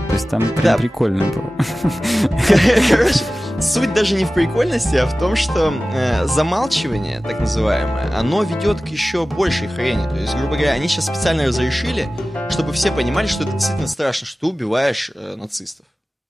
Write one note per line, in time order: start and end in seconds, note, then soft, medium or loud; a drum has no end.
0.09 0.21 C2 loud
0.09 0.17 A3 loud
0.09 0.17 C4 loud
0.09 0.17 E4 loud
0.09 0.20 G4 loud
0.09 0.20 A4 loud
0.09 0.20 C5 loud
0.09 cowbell medium
0.09 high conga loud
0.09 high timbale loud
0.25 0.40 D4 medium
0.40 0.53 C2 medium
0.40 0.48 A3 loud
0.40 0.48 C4 loud
0.40 0.48 E4 loud
0.40 0.57 E4 loud
0.40 0.51 G4 medium
0.40 0.51 A4 medium
0.40 0.51 C5 medium
0.40 cowbell loud
0.40 high conga medium
0.40 high timbale loud
0.56 0.68 C2 medium
0.56 0.64 A3 medium
0.56 0.64 C4 medium
0.56 0.72 D4 loud
0.56 0.64 E4 loud
0.56 0.67 G4 loud
0.56 0.67 A4 loud
0.56 0.67 C5 loud
0.56 cowbell medium
0.56 high conga loud
0.56 high timbale loud
0.72 0.87 E4 loud
0.88 1.03 C4 medium
1.04 1.34 C4 medium
1.20 1.32 C2 medium
1.20 1.28 A3 medium
1.20 1.28 C4 medium
1.20 1.28 E4 medium
1.20 1.30 G4 loud
1.20 1.30 A4 medium
1.20 1.30 C5 loud
1.20 cowbell loud
1.20 high conga loud
1.20 high timbale loud
1.36 1.83 F3 medium
1.36 1.83 C4 medium
1.36 1.83 E4 medium
1.36 high conga soft
1.36 low agogo loud
1.53 high conga soft
1.68 1.84 F4 medium
1.68 1.84 C5 medium
1.68 1.84 D5 soft
1.68 1.84 F5 medium
1.68 high conga medium
1.68 low timbale medium
1.68 low agogo medium
1.83 2.28 F2 medium
1.83 1.98 F3 medium
1.83 1.98 C4 soft
1.83 1.99 E4 medium
1.83 1.99 E5 medium
1.83 high conga soft
1.83 low conga medium
1.83 low agogo loud
2.00 2.30 D4 medium
2.00 2.29 F4 medium
2.00 2.30 A4 medium
2.00 2.29 D5 medium
2.00 high conga soft
2.15 high conga soft
2.15 low agogo medium
2.31 3.05 C2 medium
2.31 2.47 E4 medium
2.31 2.47 E5 medium
2.31 high conga medium
2.31 low timbale medium
2.31 low agogo loud
2.47 2.63 F4 medium
2.47 2.63 C5 medium
2.47 2.63 D5 medium
2.47 2.63 F5 loud
2.47 high conga medium
2.63 3.41 A3 medium
2.63 3.10 D4 medium
2.63 2.94 E4 medium
2.63 high conga soft
2.63 low agogo medium
2.79 high conga soft
2.79 low agogo loud
2.95 3.11 E4 medium
2.95 3.11 A4 medium
2.95 3.11 C5 medium
2.95 3.10 E5 medium
2.95 high conga medium
2.95 low timbale medium
3.10 3.55 G2 medium
3.10 3.27 D4 medium
3.10 3.27 D5 medium
3.10 high conga soft
3.10 low agogo medium
3.27 3.57 C4 soft
3.27 3.57 G4 soft
3.27 3.57 A4 soft
3.27 3.56 C5 medium
3.27 high conga soft
3.27 low agogo loud
3.42 3.57 A3 medium
3.42 3.57 D4 medium
3.42 3.57 E4 medium
3.42 high conga soft
3.58 4.32 D2 loud
3.58 3.74 D4 medium
3.58 3.74 D5 medium
3.58 high conga medium
3.58 low timbale medium
3.58 low agogo medium
3.74 3.90 E4 medium
3.74 3.90 A4 medium
3.74 3.90 C5 medium
3.74 3.90 E5 medium
3.74 high conga medium
3.90 4.11 F3 medium
3.90 4.12 C4 medium
3.90 4.12 E4 medium
3.90 high conga soft
3.90 low agogo loud
4.06 high conga soft
4.22 4.37 A4 medium
4.22 4.38 D5 medium
4.22 4.38 F5 medium
4.22 4.37 A5 medium
4.22 high conga medium
4.22 low timbale medium
4.22 low agogo medium
4.36 4.81 A1 medium
4.36 4.52 F3 medium
4.36 4.52 C4 medium
4.36 4.53 E4 medium
4.36 4.54 G4 medium
4.36 4.53 G5 medium
4.36 high conga soft
4.36 low conga medium
4.36 low agogo loud
4.53 4.84 F4 soft
4.53 4.84 C5 soft
4.53 4.84 D5 medium
4.53 4.83 F5 medium
4.53 high conga soft
4.69 high conga soft
4.69 low agogo medium
4.84 5.59 C2 medium
4.84 5.01 G4 medium
4.84 5.01 G5 medium
4.84 high conga medium
4.84 low timbale medium
4.84 low agogo loud
5.01 5.17 A4 medium
5.01 5.17 D5 medium
5.01 5.17 F5 medium
5.01 5.17 A5 medium
5.01 high conga medium
5.17 5.38 A3 medium
5.17 5.38 D4 medium
5.17 5.39 E4 medium
5.17 high conga soft
5.17 low agogo medium
5.33 high conga soft
5.33 low agogo loud
5.49 5.64 C5 medium
5.49 5.64 G5 medium
5.49 5.64 A5 medium
5.49 5.64 C6 medium
5.49 high conga medium
5.49 low timbale medium
5.64 6.09 G2 medium
5.64 5.79 A3 soft
5.64 5.79 D4 soft
5.64 5.79 E4 medium
5.64 5.80 A#4 medium
5.64 5.80 A#5 loud
5.64 high conga soft
5.64 low agogo medium
5.80 6.10 A4 medium
5.80 6.11 C5 medium
5.80 6.10 E5 medium
5.80 6.10 A5 medium
5.80 high conga soft
5.80 low agogo loud
5.96 high conga soft
6.12 6.86 D2 loud
6.12 6.28 A#4 medium
6.12 6.28 A#5 medium
6.12 high conga medium
6.12 low timbale medium
6.12 low agogo medium
6.28 6.38 C5 medium
6.28 6.38 G5 medium
6.28 6.39 A5 medium
6.28 6.38 C6 loud
6.28 high conga medium
6.44 high conga soft
6.44 low agogo loud
6.60 6.82 F3 medium
6.60 6.82 C4 soft
6.60 6.82 E4 medium
6.60 high conga soft
6.76 high conga medium
6.76 low timbale medium
6.76 low agogo medium
6.91 7.36 A1 medium
6.91 high conga soft
6.91 low conga medium
6.91 low agogo loud
7.09 high conga soft
7.09 low conga medium
7.24 7.69 D4 medium
7.24 7.69 F4 medium
7.24 7.69 A4 medium
7.24 7.69 D5 medium
7.24 high conga soft
7.24 low agogo medium
7.39 8.14 C2 medium
7.39 high conga medium
7.39 low timbale medium
7.39 low agogo loud
7.56 high conga medium
7.72 8.02 E4 medium
7.72 8.02 A4 medium
7.72 8.02 C5 medium
7.72 8.02 E5 loud
7.72 high conga soft
7.72 low agogo medium
7.88 high conga soft
7.88 low agogo loud
8.03 8.49 C4 soft
8.03 8.48 G4 soft
8.03 8.48 A4 soft
8.03 8.48 C5 medium
8.03 high conga loud
8.03 low timbale medium
8.19 8.64 G2 medium
8.19 8.65 A3 medium
8.19 8.65 D4 medium
8.19 8.50 E4 medium
8.19 high conga soft
8.19 low agogo medium
8.35 high conga soft
8.35 low agogo loud
8.51 8.67 E4 medium
8.51 8.67 A4 medium
8.51 8.67 C5 medium
8.51 8.67 E5 medium
8.51 high conga soft
8.67 9.41 D2 medium
8.67 high conga medium
8.67 low timbale medium
8.67 low agogo medium
8.83 high conga medium
8.99 high conga soft
8.99 low agogo loud
9.15 high conga soft
9.31 high conga medium
9.31 low timbale medium
9.31 low agogo medium
9.46 9.91 F2 medium
9.46 10.23 F3 medium
9.46 10.23 C4 medium
9.46 10.23 E5 medium
9.46 high conga soft
9.46 low conga medium
9.46 low agogo medium
9.63 high conga soft
9.79 10.24 F4 medium
9.79 10.24 C5 medium
9.79 10.23 D5 medium
9.79 10.23 F5 medium
9.79 high conga soft
9.79 low agogo medium
9.94 10.68 C2 loud
9.94 high conga medium
9.94 low timbale medium
9.94 low agogo loud
10.10 high conga medium
10.27 10.72 A3 medium
10.27 10.72 D4 medium
10.27 10.58 E4 medium
10.27 10.57 G4 medium
10.27 10.57 C5 medium
10.27 10.57 E5 medium
10.27 10.57 G5 loud
10.27 high conga soft
10.27 low agogo medium
10.43 high conga soft
10.43 low agogo loud
10.58 11.04 E4 soft
10.58 11.04 A4 soft
10.58 11.04 C5 soft
10.58 11.03 E5 soft
10.58 high conga medium
10.58 high timbale loud
10.74 11.19 G2 medium
10.74 high conga soft
10.74 low agogo medium
10.91 high conga soft
10.91 low agogo loud
11.07 11.22 G4 medium
11.07 11.22 C5 medium
11.07 11.22 E5 medium
11.07 11.22 G5 loud
11.07 high conga soft
11.22 11.97 D2 loud
11.22 high conga medium
11.22 low timbale loud
11.22 low agogo medium
11.38 high conga medium
11.38 low timbale medium
11.54 12.78 F3 medium
11.54 12.79 C4 soft
11.54 12.79 E5 medium
11.54 cowbell medium
11.54 high conga soft
11.54 low agogo loud
11.70 high conga soft
11.86 cowbell medium
11.86 high conga loud
11.86 low timbale medium
11.86 low agogo medium
12.02 12.47 A1 medium
12.02 high conga soft
12.02 low conga medium
12.02 low agogo medium
12.18 cowbell loud
12.18 high conga soft
12.18 low conga medium
12.34 12.79 F4 medium
12.34 12.79 C5 medium
12.34 12.79 D5 medium
12.34 12.79 F5 medium
12.34 high conga soft
12.34 low agogo medium
12.50 13.24 C2 medium
12.50 cowbell medium
12.50 high conga medium
12.50 low timbale medium
12.50 low agogo loud
12.66 high conga medium
12.82 13.04 A3 medium
12.82 13.04 D4 medium
12.82 13.04 E4 medium
12.82 13.13 G4 medium
12.82 13.13 C5 medium
12.82 13.13 E5 medium
12.82 13.12 G5 loud
12.82 cowbell medium
12.82 high conga soft
12.82 low agogo medium
12.98 high conga soft
12.98 low agogo loud
13.11 13.13 D#5 soft
13.11 13.59 E5 medium
13.11 cowbell medium
13.11 high conga medium
13.11 low timbale medium
13.15 13.60 E4 soft
13.15 13.59 A4 soft
13.15 13.59 C5 soft
13.30 13.75 G2 medium
13.30 high conga soft
13.30 low agogo medium
13.46 cowbell loud
13.46 high conga soft
13.46 low agogo loud
13.62 13.72 G4 medium
13.62 13.72 C5 medium
13.62 13.72 E5 medium
13.62 13.72 G5 loud
13.62 high conga soft
13.78 13.94 D2 medium
13.78 cowbell medium
13.78 high conga medium
13.78 low timbale medium
13.78 low agogo medium